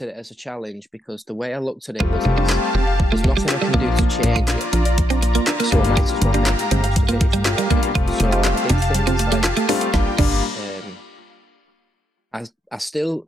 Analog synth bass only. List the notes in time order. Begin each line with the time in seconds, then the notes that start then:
2.00 F1
2.25 F1
2.75 F1
3.74 A#1
4.23 A#1
4.73 A#1
5.72 G1
6.22 G1
6.71 G1
7.95 F1
8.20 F1
8.70 F1
9.94 G1
10.19 G1